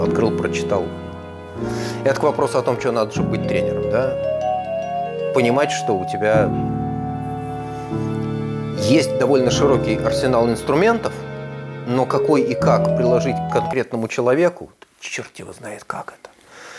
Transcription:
0.00 1.57 F2 soft
0.00 1.58 D#3 soft
0.00 1.57 F3 medium
0.00 1.59 G#3 soft
0.00 1.57 D#4 medium
0.00 0.71 G#4 medium
0.00 1.55 G#4 medium
0.00 1.57 B4 medium
0.06 1.61 B3 soft
0.06 1.57 F4 soft
1.55 3.14 A#2 soft
1.55 3.17 F4 soft
1.60 3.15 G#3 soft
1.60 3.17 D4 medium
1.60 3.19 D4 soft
1.60 3.14 G#4 medium
1.60 3.16 A#4 medium
1.67 3.15 F#4 soft
2.38 3.00 A#4 soft
2.77 3.33 G#4 soft
3.15 6.32 D#2 soft
3.15 6.32 A#2 soft
3.15 6.33 F#3 soft
3.15 6.33 G#3 soft
3.15 6.33 C#4 soft
3.15 6.16 D#4 medium
3.15 6.33 F#4 soft
3.15 6.16 G#4 medium
3.15 6.16 C#5 medium
3.44 3.69 C5 medium
3.61 3.78 G#4 medium
3.83 3.96 C5 medium
4.02 4.25 C#5 medium
4.24 4.48 D#5 medium
4.41 4.58 F#5 medium
4.65 4.76 E5 medium
4.82 5.04 F5 medium
5.05 5.29 A#4 soft
5.19 5.36 C#5 medium
5.43 5.55 F5 medium
5.64 7.91 F#5 medium
6.33 9.48 D2 soft
6.33 7.89 A2 soft
6.33 9.49 E3 soft
6.33 9.49 C4 soft
6.33 9.45 D4 medium
6.33 9.45 E4 medium
6.33 9.49 F#4 medium
6.33 12.58 A4 medium
7.91 9.48 A2 soft
7.91 9.48 D3 soft
7.91 9.49 A3 soft
7.91 9.49 E4 soft
8.77 10.00 C5 medium
9.43 12.60 C#2 medium
9.43 12.61 G#2 medium
9.48 12.62 D#3 soft
9.48 12.60 F3 medium
9.48 12.62 A#3 soft
9.48 12.60 D#4 medium
9.48 12.60 A#4 medium
9.52 12.64 C3 soft
9.52 12.65 F4 medium
10.05 10.20 C#5 medium
12.11 12.35 G#4 medium
12.27 12.44 A#4 medium
12.50 12.62 C#5 medium
12.60 13.73 E2 medium
12.60 13.73 E3 soft
12.60 13.73 E3 medium
12.60 13.73 G#3 soft
12.60 13.73 D4 medium
12.65 13.73 D4 soft
12.65 13.73 F#4 medium
12.65 13.73 G#4 medium
12.65 13.73 B4 medium
12.70 12.91 D5 medium
12.89 13.14 D#5 medium
13.06 13.23 E5 medium
13.28 13.41 F#5 medium
13.50 13.71 G#5 medium
13.66 13.73 E5 medium

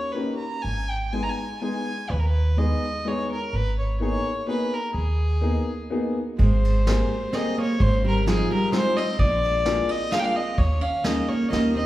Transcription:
0.00 0.13 C#5 medium
0.12 0.41 A#3 soft
0.12 0.41 C#4 soft
0.12 0.37 B4 medium
0.16 0.41 D#4 soft
0.16 0.42 G4 soft
0.38 0.63 A#5 medium
0.61 1.28 G#1 medium
0.61 0.91 G#5 loud
0.89 1.14 G5 medium
1.13 1.39 G#3 medium
1.13 1.39 B3 soft
1.13 1.39 D#4 soft
1.13 1.40 G#4 medium
1.13 1.24 G#5 medium
1.23 1.30 A#5 medium
1.29 1.61 G#5 medium
1.61 1.87 G#3 medium
1.61 1.87 B3 soft
1.61 1.88 D#4 soft
1.61 1.88 G#4 medium
1.61 2.12 G#5 medium
2.10 2.72 D#2 medium
2.10 2.21 B4 medium
2.19 2.27 A#4 medium
2.26 2.59 B4 medium
2.57 2.83 G#3 soft
2.57 2.83 B3 soft
2.57 2.84 D#4 soft
2.57 2.84 G#4 medium
2.57 3.09 D#5 medium
3.05 3.31 G#3 soft
3.05 3.31 B3 medium
3.05 3.32 D#4 soft
3.05 3.32 G#4 medium
3.05 3.31 C#5 medium
3.32 3.56 A#4 medium
3.53 4.15 G#1 medium
3.53 3.78 B4 medium
3.79 3.99 C#5 medium
4.00 4.26 A#3 medium
4.00 4.26 B3 soft
4.00 4.26 D#4 medium
4.00 4.27 G#4 medium
4.00 4.45 C#5 medium
4.47 4.73 A#3 medium
4.47 4.73 B3 soft
4.47 4.73 D#4 soft
4.47 4.74 G#4 medium
4.47 4.75 B4 medium
4.74 4.94 A#4 medium
4.94 5.57 D#2 medium
4.94 6.13 G#4 medium
5.41 5.68 A#3 medium
5.41 5.68 B3 soft
5.41 5.68 D#4 medium
5.41 5.69 G#4 medium
5.90 6.17 A#3 medium
5.90 6.17 B3 medium
5.90 6.17 D#4 medium
5.90 6.18 G#4 medium
6.39 7.01 G#1 medium
6.39 7.29 G#3 medium
6.39 7.36 C5 medium
6.39 kick medium
6.39 ride soft
6.65 ride soft
6.87 7.12 A#3 medium
6.87 7.12 C4 medium
6.87 7.12 G4 soft
6.87 7.13 G#4 medium
6.87 snare medium
6.87 ride soft
7.33 7.58 A#3 medium
7.33 7.58 C4 medium
7.33 7.59 C4 medium
7.33 7.59 G4 soft
7.33 7.59 G#4 medium
7.33 7.59 D#5 medium
7.33 snare medium
7.33 ride soft
7.58 7.79 A#3 medium
7.58 7.83 C#5 medium
7.79 8.41 G#1 medium
7.79 8.04 G#3 medium
7.79 8.05 C5 loud
7.79 kick medium
7.79 ride soft
8.05 8.25 G3 medium
8.05 8.27 A#4 medium
8.26 8.50 F3 medium
8.26 8.51 C4 medium
8.26 8.52 D#4 medium
8.26 8.52 F4 medium
8.26 8.52 G#4 medium
8.26 8.51 G#4 medium
8.26 snare medium
8.26 ride soft
8.51 8.71 G3 medium
8.51 8.72 A#4 medium
8.72 8.98 G#3 medium
8.72 8.97 C4 medium
8.72 8.97 D#4 medium
8.72 8.98 F4 medium
8.72 8.98 G#4 medium
8.72 8.98 C5 loud
8.72 snare medium
8.72 ride soft
8.97 9.19 C4 medium
8.97 9.21 D#5 loud
9.19 9.79 A#1 medium
9.19 9.89 A#3 medium
9.19 9.92 D5 medium
9.19 kick medium
9.19 ride soft
9.44 ride soft
9.65 9.90 A#3 medium
9.65 9.90 D4 medium
9.65 9.91 F4 medium
9.65 9.91 G#4 medium
9.65 snare medium
9.65 ride soft
9.89 10.11 C4 medium
9.89 10.14 D#5 loud
10.11 10.37 A#3 medium
10.11 10.18 D4 medium
10.11 10.37 D4 medium
10.11 10.37 F4 medium
10.11 10.37 G#4 medium
10.11 10.21 F5 loud
10.11 snare medium
10.11 ride soft
10.18 10.22 D#4 medium
10.18 10.26 G5 loud
10.22 10.34 D4 loud
10.22 10.38 F5 medium
10.34 10.57 C4 medium
10.34 10.60 D#5 medium
10.57 11.19 D#2 medium
10.57 10.81 A#3 medium
10.57 10.83 C#5 medium
10.57 kick medium
10.57 ride soft
10.81 11.04 C#4 medium
10.81 11.05 F5 medium
11.04 11.29 A#3 medium
11.04 11.28 A#3 medium
11.04 11.30 C#4 medium
11.04 11.30 D#4 medium
11.04 11.30 G#4 medium
11.04 11.30 D#5 medium
11.04 snare medium
11.04 ride soft
11.29 11.49 A#3 medium
11.29 11.50 C#5 medium
11.50 11.83 D#2 medium
11.50 11.74 A#3 medium
11.50 11.77 A#3 soft
11.50 11.77 C#4 medium
11.50 11.77 D#4 medium
11.50 11.78 G4 medium
11.50 11.75 D#5 medium
11.50 snare medium
11.50 ride soft
11.76 11.86 C4 medium
11.76 11.86 D#5 medium

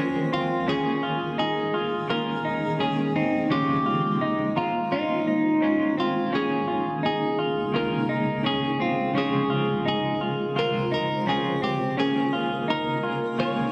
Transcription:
0.00 6.29 D#3 medium
0.00 0.66 F3 medium
0.00 0.63 G#3 medium
0.00 0.67 G#3 medium
0.00 0.65 A#3 medium
0.00 0.68 C4 medium
0.00 0.32 C#4 medium
0.00 0.65 F4 medium
0.00 0.69 G#4 medium
0.00 0.65 A#4 medium
0.00 0.33 C5 loud
0.33 0.67 C4 medium
0.33 0.69 F4 medium
0.33 0.99 C6 medium
0.67 1.73 D#3 medium
0.67 4.88 G#3 medium
0.67 1.76 A#3 medium
0.67 6.29 A#3 medium
0.67 1.03 C#4 loud
0.67 1.75 C#4 medium
0.67 3.48 D#4 medium
0.67 3.47 G#4 medium
0.67 1.38 G#4 loud
0.67 1.73 G#4 medium
1.03 1.38 F4 medium
1.38 1.74 D#4 loud
1.38 2.10 G#4 medium
1.73 2.08 A#3 soft
1.73 2.09 C#4 soft
1.73 2.08 F4 medium
1.73 2.09 G#4 soft
2.08 2.78 D#3 medium
2.08 2.80 A#3 medium
2.08 2.81 C#4 medium
2.08 2.45 F4 medium
2.08 2.82 G#4 medium
2.08 2.80 A#4 loud
2.45 2.80 D#4 medium
2.79 3.50 D#3 medium
2.79 3.50 A#3 medium
2.79 3.15 C#4 medium
2.79 3.51 C#4 medium
2.79 3.16 G#4 medium
2.79 3.52 G#4 medium
3.15 3.50 C4 medium
3.15 3.52 D#4 medium
3.49 4.56 C#3 medium
3.49 4.56 F3 medium
3.49 4.58 G#3 medium
3.49 4.56 C4 medium
3.49 3.86 C#4 medium
3.49 6.30 F4 medium
3.49 4.54 F4 medium
3.49 4.53 G4 loud
3.86 4.21 F4 medium
4.21 4.56 D#4 medium
4.55 4.91 G#3 soft
4.55 4.92 C4 soft
4.55 4.91 F4 soft
4.55 4.91 F4 medium
4.55 4.93 F4 medium
4.55 5.23 A#5 medium
4.91 5.60 D#3 medium
4.91 5.62 G#3 medium
4.91 5.63 C#4 medium
4.91 5.94 D#4 medium
4.91 5.27 F4 medium
4.91 5.63 F4 medium
5.27 5.62 D#4 medium
5.61 6.30 D#3 medium
5.61 6.32 G#3 medium
5.61 5.97 C#4 medium
5.61 6.33 C#4 medium
5.61 6.34 F4 medium
5.97 6.32 C4 medium
5.97 6.35 F4 medium
6.30 11.93 C#3 medium
6.30 7.71 D#3 medium
6.30 11.93 G#3 medium
6.30 7.73 A#3 medium
6.30 9.12 A#3 medium
6.30 6.68 C#4 loud
6.30 9.12 D#4 medium
6.30 9.12 G#4 medium
6.34 7.74 C#4 medium
6.34 7.05 G#4 loud
6.34 7.75 G#4 medium
6.68 7.03 F4 medium
7.03 7.38 D#4 medium
7.03 7.76 G#4 medium
7.39 7.73 F4 medium
7.72 8.42 D#3 medium
7.72 8.44 A#3 medium
7.72 8.45 C#4 medium
7.72 8.09 F4 medium
7.72 8.46 G#4 medium
7.72 8.46 A#4 loud
8.09 8.44 D#4 medium
8.43 9.14 D#3 medium
8.43 9.16 A#3 medium
8.43 8.79 C#4 medium
8.43 9.17 C#4 medium
8.43 9.18 G#4 medium
8.43 8.82 G#4 medium
8.80 9.14 C4 medium
8.80 9.17 F4 medium
9.13 10.55 C#3 medium
9.13 10.54 F3 medium
9.13 10.56 G#3 medium
9.13 9.50 C#4 loud
9.13 11.94 F4 medium
9.13 13.72 A#4 medium
9.13 11.94 C5 medium
9.17 10.57 C4 medium
9.17 10.57 F4 medium
9.17 9.87 G#4 loud
9.50 9.85 F4 medium
9.86 10.21 D#4 medium
9.86 10.58 G#4 medium
10.21 10.55 F4 medium
10.55 11.25 F3 medium
10.55 11.27 G#3 medium
10.55 11.27 C4 medium
10.55 10.91 F4 medium
10.55 11.28 F4 medium
10.55 10.93 A#4 loud
10.92 11.26 D#4 medium
10.92 11.29 A#4 loud
11.26 11.97 F3 medium
11.26 11.98 G#3 medium
11.26 11.98 C4 medium
11.26 11.62 C#4 medium
11.26 11.99 F4 medium
11.26 11.63 G#4 medium
11.62 11.97 C4 medium
11.62 11.99 G4 medium
11.96 13.72 C#3 medium
11.96 13.03 D#3 medium
11.96 13.72 G#3 medium
11.96 13.72 A#3 medium
11.96 13.06 A#3 medium
11.96 12.33 C#4 medium
11.96 13.04 C#4 medium
11.96 13.72 D#4 medium
11.96 13.02 G#4 medium
11.96 12.70 G#4 loud
12.33 12.68 F4 medium
12.68 13.03 D#4 medium
12.68 13.39 A#4 loud
13.03 13.38 A#3 soft
13.03 13.39 C#4 soft
13.03 13.37 F4 medium
13.03 13.38 G#4 soft
13.37 13.72 D#3 medium
13.37 13.72 A#3 medium
13.37 13.72 C#4 medium
13.37 13.72 F4 medium
13.37 13.72 G#4 medium
13.37 13.72 C#5 loud

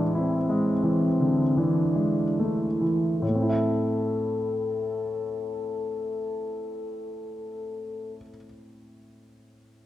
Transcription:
0.00 3.18 A2 soft
0.00 0.37 E3 soft
0.00 0.49 G#3 soft
0.00 0.17 D4 medium
0.00 0.15 E4 soft
0.15 1.56 C4 medium
0.15 0.71 E4 soft
0.49 1.06 G#3 soft
0.83 1.43 E3 soft
1.20 1.58 D3 soft
1.57 2.23 E3 soft
1.57 2.42 D4 medium
1.96 2.65 G#3 soft
2.40 2.82 A3 soft
2.40 3.22 E4 soft
2.81 3.21 E3 soft
3.20 8.16 A2 soft
3.20 8.14 A4 soft
3.28 8.22 A3 soft
3.35 8.29 C4 soft
3.42 8.36 E4 soft
3.49 8.43 E5 soft

